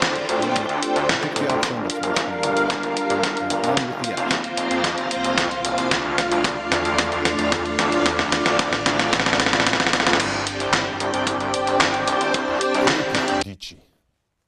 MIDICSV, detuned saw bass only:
0, 0, Header, 1, 2, 480
1, 0, Start_track
1, 0, Tempo, 535714
1, 1460, Time_signature, 4, 2, 24, 8
1, 12031, End_track
2, 0, Start_track
2, 0, Title_t, "Detuned saw bass"
2, 0, Program_c, 0, 39
2, 22, Note_on_c, 0, 38, 102
2, 120, Note_off_c, 0, 38, 0
2, 260, Note_on_c, 0, 38, 91
2, 358, Note_off_c, 0, 38, 0
2, 379, Note_on_c, 0, 26, 79
2, 478, Note_off_c, 0, 26, 0
2, 505, Note_on_c, 0, 26, 98
2, 601, Note_off_c, 0, 26, 0
2, 619, Note_on_c, 0, 38, 79
2, 718, Note_off_c, 0, 38, 0
2, 859, Note_on_c, 0, 38, 79
2, 958, Note_off_c, 0, 38, 0
2, 983, Note_on_c, 0, 36, 95
2, 1080, Note_off_c, 0, 36, 0
2, 1219, Note_on_c, 0, 26, 91
2, 1318, Note_off_c, 0, 26, 0
2, 1338, Note_on_c, 0, 38, 84
2, 1438, Note_off_c, 0, 38, 0
2, 1462, Note_on_c, 0, 31, 100
2, 1559, Note_off_c, 0, 31, 0
2, 1579, Note_on_c, 0, 31, 78
2, 1678, Note_off_c, 0, 31, 0
2, 1819, Note_on_c, 0, 31, 79
2, 1918, Note_off_c, 0, 31, 0
2, 1945, Note_on_c, 0, 31, 101
2, 2041, Note_off_c, 0, 31, 0
2, 2179, Note_on_c, 0, 31, 94
2, 2278, Note_off_c, 0, 31, 0
2, 2299, Note_on_c, 0, 31, 81
2, 2398, Note_off_c, 0, 31, 0
2, 2419, Note_on_c, 0, 31, 99
2, 2518, Note_off_c, 0, 31, 0
2, 2540, Note_on_c, 0, 31, 76
2, 2638, Note_off_c, 0, 31, 0
2, 2779, Note_on_c, 0, 43, 81
2, 2878, Note_off_c, 0, 43, 0
2, 2898, Note_on_c, 0, 31, 102
2, 2998, Note_off_c, 0, 31, 0
2, 3139, Note_on_c, 0, 31, 93
2, 3238, Note_off_c, 0, 31, 0
2, 3259, Note_on_c, 0, 43, 83
2, 3358, Note_off_c, 0, 43, 0
2, 3381, Note_on_c, 0, 29, 102
2, 3479, Note_off_c, 0, 29, 0
2, 3499, Note_on_c, 0, 29, 75
2, 3598, Note_off_c, 0, 29, 0
2, 3739, Note_on_c, 0, 29, 83
2, 3838, Note_off_c, 0, 29, 0
2, 3861, Note_on_c, 0, 29, 106
2, 3959, Note_off_c, 0, 29, 0
2, 4100, Note_on_c, 0, 29, 93
2, 4199, Note_off_c, 0, 29, 0
2, 4219, Note_on_c, 0, 41, 83
2, 4318, Note_off_c, 0, 41, 0
2, 4337, Note_on_c, 0, 41, 102
2, 4437, Note_off_c, 0, 41, 0
2, 4459, Note_on_c, 0, 29, 83
2, 4558, Note_off_c, 0, 29, 0
2, 4700, Note_on_c, 0, 29, 79
2, 4798, Note_off_c, 0, 29, 0
2, 4817, Note_on_c, 0, 41, 102
2, 4917, Note_off_c, 0, 41, 0
2, 5058, Note_on_c, 0, 27, 99
2, 5158, Note_off_c, 0, 27, 0
2, 5177, Note_on_c, 0, 36, 79
2, 5277, Note_off_c, 0, 36, 0
2, 5300, Note_on_c, 0, 38, 104
2, 5399, Note_off_c, 0, 38, 0
2, 5417, Note_on_c, 0, 38, 77
2, 5517, Note_off_c, 0, 38, 0
2, 5658, Note_on_c, 0, 38, 79
2, 5757, Note_off_c, 0, 38, 0
2, 5774, Note_on_c, 0, 38, 105
2, 5876, Note_off_c, 0, 38, 0
2, 6019, Note_on_c, 0, 38, 96
2, 6118, Note_off_c, 0, 38, 0
2, 6139, Note_on_c, 0, 38, 79
2, 6238, Note_off_c, 0, 38, 0
2, 6265, Note_on_c, 0, 38, 99
2, 6361, Note_off_c, 0, 38, 0
2, 6379, Note_on_c, 0, 38, 80
2, 6478, Note_off_c, 0, 38, 0
2, 6619, Note_on_c, 0, 26, 83
2, 6718, Note_off_c, 0, 26, 0
2, 6741, Note_on_c, 0, 38, 98
2, 6839, Note_off_c, 0, 38, 0
2, 6979, Note_on_c, 0, 38, 93
2, 7078, Note_off_c, 0, 38, 0
2, 7099, Note_on_c, 0, 26, 82
2, 7198, Note_off_c, 0, 26, 0
2, 7225, Note_on_c, 0, 38, 99
2, 7321, Note_off_c, 0, 38, 0
2, 7339, Note_on_c, 0, 38, 78
2, 7438, Note_off_c, 0, 38, 0
2, 7580, Note_on_c, 0, 38, 84
2, 7679, Note_off_c, 0, 38, 0
2, 7701, Note_on_c, 0, 38, 107
2, 7799, Note_off_c, 0, 38, 0
2, 7940, Note_on_c, 0, 38, 92
2, 8038, Note_off_c, 0, 38, 0
2, 8061, Note_on_c, 0, 26, 83
2, 8159, Note_off_c, 0, 26, 0
2, 8185, Note_on_c, 0, 26, 101
2, 8281, Note_off_c, 0, 26, 0
2, 8300, Note_on_c, 0, 38, 83
2, 8399, Note_off_c, 0, 38, 0
2, 8540, Note_on_c, 0, 38, 80
2, 8638, Note_off_c, 0, 38, 0
2, 8665, Note_on_c, 0, 38, 102
2, 8761, Note_off_c, 0, 38, 0
2, 8900, Note_on_c, 0, 26, 93
2, 8998, Note_off_c, 0, 26, 0
2, 9020, Note_on_c, 0, 38, 84
2, 9119, Note_off_c, 0, 38, 0
2, 9137, Note_on_c, 0, 36, 105
2, 9237, Note_off_c, 0, 36, 0
2, 9259, Note_on_c, 0, 36, 78
2, 9358, Note_off_c, 0, 36, 0
2, 9499, Note_on_c, 0, 36, 76
2, 9598, Note_off_c, 0, 36, 0
2, 9617, Note_on_c, 0, 36, 102
2, 9717, Note_off_c, 0, 36, 0
2, 9860, Note_on_c, 0, 36, 93
2, 9959, Note_off_c, 0, 36, 0
2, 9980, Note_on_c, 0, 36, 85
2, 10078, Note_off_c, 0, 36, 0
2, 10096, Note_on_c, 0, 36, 96
2, 10197, Note_off_c, 0, 36, 0
2, 10219, Note_on_c, 0, 36, 80
2, 10318, Note_off_c, 0, 36, 0
2, 10459, Note_on_c, 0, 31, 85
2, 10558, Note_off_c, 0, 31, 0
2, 10580, Note_on_c, 0, 36, 104
2, 10679, Note_off_c, 0, 36, 0
2, 10819, Note_on_c, 0, 36, 91
2, 10918, Note_off_c, 0, 36, 0
2, 10939, Note_on_c, 0, 31, 84
2, 11038, Note_off_c, 0, 31, 0
2, 11061, Note_on_c, 0, 36, 105
2, 11159, Note_off_c, 0, 36, 0
2, 11179, Note_on_c, 0, 36, 78
2, 11278, Note_off_c, 0, 36, 0
2, 11419, Note_on_c, 0, 36, 81
2, 11518, Note_off_c, 0, 36, 0
2, 11540, Note_on_c, 0, 36, 103
2, 11639, Note_off_c, 0, 36, 0
2, 11779, Note_on_c, 0, 36, 95
2, 11878, Note_off_c, 0, 36, 0
2, 11898, Note_on_c, 0, 31, 87
2, 11998, Note_off_c, 0, 31, 0
2, 12031, End_track
0, 0, End_of_file